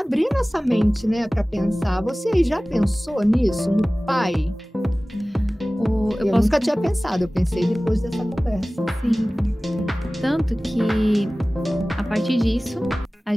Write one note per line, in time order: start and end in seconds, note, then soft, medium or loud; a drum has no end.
0.31 kick loud
0.56 open hi-hat loud
0.71 0.85 F3 medium
0.71 0.85 E4 medium
0.71 0.85 C5 medium
0.81 kick loud
1.07 open hi-hat loud
1.32 kick loud
1.57 2.69 F3 medium
1.57 2.69 E4 medium
1.57 2.70 C5 medium
1.57 open hi-hat loud
1.82 kick loud
2.07 open hi-hat medium
2.33 kick loud
2.58 open hi-hat loud
2.73 2.86 F3 medium
2.73 2.86 E4 medium
2.73 2.86 C5 medium
2.83 kick loud
3.08 open hi-hat loud
3.33 kick loud
3.49 3.57 F3 medium
3.49 3.57 E4 medium
3.49 3.57 C5 medium
3.59 4.07 F3 medium
3.59 4.07 E4 medium
3.59 4.07 D5 medium
3.59 open hi-hat loud
3.84 kick loud
4.09 4.26 F3 medium
4.09 4.26 E4 medium
4.09 4.26 C5 medium
4.09 open hi-hat loud
4.34 kick loud
4.59 open hi-hat loud
4.75 4.88 G3 medium
4.75 4.88 C4 medium
4.75 4.88 B4 medium
4.85 kick loud
5.10 open hi-hat loud
5.35 kick loud
5.60 6.35 G3 medium
5.60 6.35 C4 medium
5.60 6.35 B4 medium
5.60 open hi-hat loud
5.86 kick loud
6.11 open hi-hat loud
6.36 kick loud
6.61 open hi-hat loud
6.76 6.90 F3 medium
6.76 6.90 A#3 medium
6.76 6.90 A4 medium
6.86 kick loud
7.12 open hi-hat loud
7.37 kick loud
7.52 7.60 F3 medium
7.52 7.60 A#3 medium
7.52 7.61 A4 medium
7.52 open hi-hat medium
7.62 8.10 F3 medium
7.62 8.10 A#3 medium
7.62 8.10 A#4 medium
7.62 open hi-hat loud
7.87 kick loud
8.12 8.30 F3 medium
8.12 8.30 A#3 medium
8.12 8.30 A4 medium
8.12 open hi-hat loud
8.38 12.37 D3 medium
8.38 12.37 F3 medium
8.38 13.05 C4 medium
8.38 13.05 E4 medium
8.38 10.37 A4 medium
8.38 kick loud
8.63 open hi-hat loud
8.63 high conga medium
8.78 8.91 F3 medium
8.78 8.91 E4 medium
8.78 8.91 C5 medium
8.88 kick loud
8.88 clap loud
9.13 open hi-hat medium
9.29 high conga medium
9.38 kick loud
9.63 10.76 F3 medium
9.63 10.76 E4 medium
9.63 10.76 C5 medium
9.63 open hi-hat loud
9.79 low conga medium
9.89 kick loud
9.89 clap loud
10.05 high conga medium
10.14 open hi-hat loud
10.39 12.39 G4 medium
10.39 kick loud
10.65 open hi-hat loud
10.65 high conga medium
10.80 10.93 F3 medium
10.80 10.93 E4 medium
10.80 10.93 C5 medium
10.80 clap soft
10.90 kick loud
10.90 clap loud
11.15 open hi-hat medium
11.30 high conga medium
11.40 kick loud
11.55 11.64 F3 medium
11.55 11.64 E4 medium
11.55 11.64 C5 medium
11.65 12.13 F3 medium
11.65 12.13 E4 medium
11.65 12.14 D5 medium
11.65 open hi-hat medium
11.81 low conga medium
11.91 kick loud
11.91 clap loud
12.06 high conga medium
12.16 12.33 F3 medium
12.16 12.33 E4 medium
12.16 12.33 C5 medium
12.16 open hi-hat loud
12.41 13.05 A2 medium
12.41 13.05 G4 medium
12.41 13.05 B4 medium
12.41 kick loud
12.66 open hi-hat medium
12.66 high conga medium
12.81 12.95 G3 medium
12.81 12.95 C4 medium
12.81 12.95 B4 medium
12.91 kick loud
12.91 clap loud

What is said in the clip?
abrir nossa mente, né, para pensar. Você aí já pensou nisso, no pai? O- eu Eu, posso nunca tinha pensado, eu pensei depois dessa conversa. Sim. Tanto que, a partir disso, a